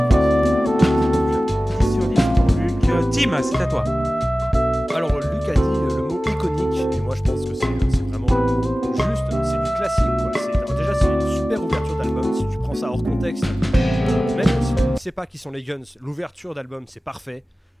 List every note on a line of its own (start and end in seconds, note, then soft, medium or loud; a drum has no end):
0.00 0.77 D3 medium
0.00 0.10 A3 medium
0.00 0.77 A3 medium
0.00 0.12 B3 medium
0.00 0.12 D4 medium
0.00 0.12 F#4 medium
0.00 1.44 F#4 medium
0.00 0.12 D5 loud
0.10 0.54 D2 loud
0.10 0.77 A3 loud
0.10 0.78 C4 loud
0.10 1.46 C4 medium
0.10 0.78 E4 medium
0.10 0.79 F#4 loud
0.10 0.69 D5 loud
0.10 kick loud
0.10 closed hi-hat medium
0.10 muted conga soft
0.30 closed hi-hat soft
0.43 closed hi-hat medium
0.43 muted conga soft
0.43 high conga medium
0.65 2.02 A4 medium
0.65 muted fingered electric bass stroke soft
0.65 closed hi-hat soft
0.65 high conga soft
0.78 1.34 D2 loud
0.78 1.47 E3 medium
0.78 1.43 A3 medium
0.78 1.43 C4 medium
0.78 1.47 D4 medium
0.78 1.44 E4 medium
0.78 1.44 F#4 medium
0.78 closed hi-hat medium
0.78 muted conga soft
0.82 snare loud
0.98 snare soft
0.98 high conga medium
1.13 closed hi-hat medium
1.13 low conga medium
1.32 closed hi-hat soft
1.47 1.75 G1 medium
1.47 2.15 G3 medium
1.47 2.15 A3 medium
1.47 2.15 B3 medium
1.47 2.15 F#4 medium
1.47 closed hi-hat medium
1.47 muted conga soft
1.67 snare soft
1.67 closed hi-hat soft
1.80 2.08 G1 medium
1.80 2.15 A3 medium
1.80 2.15 B3 medium
1.80 2.16 D4 medium
1.80 2.16 F#4 medium
1.80 2.13 A5 medium
1.80 kick medium
1.80 closed hi-hat medium
2.01 closed hi-hat soft
2.15 2.32 A#1 loud
2.15 2.83 C#3 medium
2.15 2.80 G#3 medium
2.15 2.84 G#3 medium
2.15 2.83 A#3 medium
2.15 2.80 C4 medium
2.15 2.80 C#4 medium
2.15 2.84 F4 medium
2.15 2.81 F4 loud
2.15 2.80 F5 medium
2.15 snare loud
2.15 closed hi-hat medium
2.35 2.48 A#1 medium
2.35 kick loud
2.35 closed hi-hat soft
2.49 2.76 G1 medium
2.49 kick loud
2.49 closed hi-hat medium
2.49 high conga medium
2.49 low conga medium
2.68 closed hi-hat soft
2.83 3.26 A1 medium
2.83 3.33 B3 medium
2.83 3.34 C4 medium
2.83 3.34 E4 medium
2.83 2.92 F#4 medium
2.83 3.14 B4 medium
2.83 kick loud
2.83 closed hi-hat medium
2.92 3.37 G4 medium
3.02 closed hi-hat soft
3.14 3.21 B4 medium
3.14 closed hi-hat medium
3.20 3.54 C5 medium
3.37 3.52 B3 medium
3.37 3.52 C4 medium
3.37 3.52 E4 medium
3.37 3.53 F#4 medium
3.37 muted fingered electric bass stroke soft
3.37 closed hi-hat soft
3.51 4.07 C2 medium
3.51 3.89 D#5 medium
3.51 cross-stick medium
3.51 closed hi-hat medium
3.71 closed hi-hat soft
3.85 4.20 D#3 medium
3.85 4.20 A#3 medium
3.85 4.20 D4 medium
3.85 4.21 G4 medium
3.85 4.53 E5 medium
3.85 closed hi-hat soft
4.05 closed hi-hat soft
4.21 4.48 B1 medium
4.21 closed hi-hat medium
4.39 cross-stick soft
4.39 closed hi-hat soft
4.53 4.81 B1 medium
4.53 5.50 B3 medium
4.53 5.51 D4 soft
4.53 5.51 F#4 medium
4.53 5.51 A4 medium
4.53 4.86 E5 medium
4.53 kick medium
4.53 closed hi-hat soft
4.73 closed hi-hat soft
4.88 5.58 D5 medium
4.88 cross-stick medium
4.88 closed hi-hat medium
5.07 kick medium
5.07 closed hi-hat soft
5.22 5.50 D2 medium
5.22 closed hi-hat medium
5.41 closed hi-hat soft
5.55 5.99 D2 medium
5.55 6.24 C4 medium
5.55 6.25 E4 medium
5.55 6.25 F#4 medium
5.55 6.25 A4 medium
5.55 6.12 C5 medium
5.55 kick medium
5.55 closed hi-hat medium
5.74 closed hi-hat soft
5.90 closed hi-hat medium
6.10 7.47 A4 medium
6.10 muted fingered electric bass stroke soft
6.10 closed hi-hat soft
6.24 6.95 D2 medium
6.24 cross-stick medium
6.24 closed hi-hat medium
6.43 closed hi-hat soft
6.58 6.76 C4 medium
6.58 6.77 E4 medium
6.58 6.77 F#4 medium
6.58 6.78 A4 medium
6.58 closed hi-hat medium
6.76 6.92 C4 medium
6.76 6.93 E4 medium
6.76 6.93 F#4 medium
6.76 6.93 C5 medium
6.76 closed hi-hat soft
6.92 7.26 G1 medium
6.92 closed hi-hat medium
7.11 closed hi-hat soft
7.25 7.53 F#1 medium
7.25 7.61 B3 medium
7.25 7.61 D4 medium
7.25 7.61 F#4 medium
7.25 7.62 A4 medium
7.25 kick medium
7.25 closed hi-hat medium
7.46 closed hi-hat soft
7.60 7.77 A#1 medium
7.60 8.25 C4 medium
7.60 8.25 C#4 medium
7.60 8.26 F4 medium
7.60 8.26 G#4 medium
7.60 cross-stick loud
7.60 closed hi-hat medium
7.79 7.93 C2 medium
7.79 kick medium
7.79 closed hi-hat soft
7.94 8.21 G1 medium
7.94 kick medium
7.94 closed hi-hat medium
8.13 closed hi-hat soft
8.28 8.71 A1 medium
8.28 8.79 B3 medium
8.28 8.79 C4 medium
8.28 8.79 E4 medium
8.28 8.80 G4 medium
8.28 8.67 B4 medium
8.28 kick loud
8.28 closed hi-hat medium
8.48 closed hi-hat soft
8.63 8.97 C5 medium
8.63 closed hi-hat medium
8.82 8.97 B3 medium
8.82 8.97 C4 medium
8.82 8.98 E4 medium
8.82 8.98 F#4 medium
8.82 muted fingered electric bass stroke soft
8.82 closed hi-hat soft
8.97 9.66 C2 medium
8.97 9.33 D#5 medium
8.97 cross-stick loud
8.97 closed hi-hat medium
9.16 closed hi-hat soft
9.31 9.66 D#3 medium
9.31 9.65 A#3 medium
9.31 9.66 D4 medium
9.31 9.66 G4 medium
9.31 10.37 E5 medium
9.31 closed hi-hat medium
9.50 closed hi-hat soft
9.65 9.93 B1 medium
9.65 closed hi-hat medium
9.84 closed hi-hat soft
9.98 10.26 B1 medium
9.98 10.96 A3 medium
9.98 10.96 B3 soft
9.98 10.97 D4 medium
9.98 10.08 F4 soft
9.98 kick medium
9.98 closed hi-hat medium
10.08 11.00 F#4 medium
10.19 closed hi-hat soft
10.33 10.68 D5 medium
10.33 cross-stick medium
10.33 closed hi-hat medium
10.52 kick medium
10.52 closed hi-hat soft
10.67 10.96 C2 medium
10.67 11.52 D5 medium
10.67 closed hi-hat medium
10.87 closed hi-hat soft
11.01 11.44 D2 loud
11.01 11.70 A3 medium
11.01 11.70 C4 medium
11.01 11.70 E4 medium
11.01 11.71 F#4 loud
11.01 kick loud
11.01 closed hi-hat medium
11.20 closed hi-hat soft
11.36 closed hi-hat medium
11.56 12.88 A4 medium
11.56 muted fingered electric bass stroke soft
11.56 closed hi-hat soft
11.70 12.24 D2 medium
11.70 cross-stick loud
11.70 closed hi-hat medium
11.89 closed hi-hat soft
12.03 12.21 A3 medium
12.03 12.22 C4 medium
12.03 12.23 E4 medium
12.03 12.23 F#4 medium
12.03 closed hi-hat soft
12.22 12.37 A3 medium
12.22 12.38 C4 medium
12.22 12.38 E4 medium
12.22 12.39 F#4 medium
12.22 closed hi-hat soft
12.40 12.55 G1 medium
12.59 12.70 B1 medium
12.71 13.06 A3 medium
12.71 13.06 B3 medium
12.71 13.07 D4 medium
12.71 13.07 F#4 medium
12.93 13.04 A1 medium
13.05 13.22 A#1 medium
13.05 13.70 G#3 medium
13.05 13.71 C4 medium
13.05 13.71 C#4 medium
13.05 13.71 F4 medium
13.42 13.68 G1 medium
13.42 snare medium
13.62 snare medium
13.73 14.17 A1 loud
13.73 14.39 C3 medium
13.73 14.42 C3 medium
13.73 14.39 G3 medium
13.73 14.42 A3 medium
13.73 14.42 B3 medium
13.73 14.39 B3 medium
13.73 14.01 C4 medium
13.73 14.41 G4 medium
13.73 14.03 C5 loud
13.73 kick loud
13.73 crash medium
13.93 closed hi-hat soft
14.01 14.08 G#4 medium
14.06 14.41 A3 medium
14.06 14.44 A4 medium
14.06 closed hi-hat medium
14.06 high conga medium
14.28 muted fingered electric bass stroke soft
14.28 closed hi-hat soft
14.28 high conga soft
14.42 14.98 C2 loud
14.42 14.90 D#3 medium
14.42 14.98 D#3 medium
14.42 14.98 A#3 medium
14.42 14.75 A#3 medium
14.42 14.98 C4 medium
14.42 14.90 D4 medium
14.42 14.98 G4 medium
14.42 14.77 A#4 medium
14.42 closed hi-hat medium
14.46 snare loud
14.62 closed hi-hat soft
14.62 high conga medium
14.77 14.98 C4 medium
14.77 14.98 C5 medium
14.77 kick medium
14.77 closed hi-hat medium
14.77 low conga medium